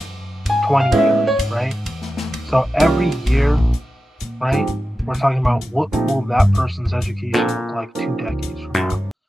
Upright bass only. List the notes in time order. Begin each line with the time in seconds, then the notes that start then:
0.00 F#2
0.45 G#2
0.92 A2
1.39 G#2
1.86 E2
2.32 D#2
2.48 C#2
2.64 A#1
2.80 C2
3.26 A#1
4.22 A#2
4.51 G2
4.68 G#2
4.99 A#2
5.15 C3
5.45 A#2
5.62 G2
5.93 A#2
6.09 A2
6.39 G2
6.56 F2
6.85 F#2
7.03 G2
7.34 A#2
8.28 C#2
8.44 D#2
8.75 F#2
8.92 G2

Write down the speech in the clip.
20 years, right? So every year, right, we're talking about what will that person's education look like two decades from now?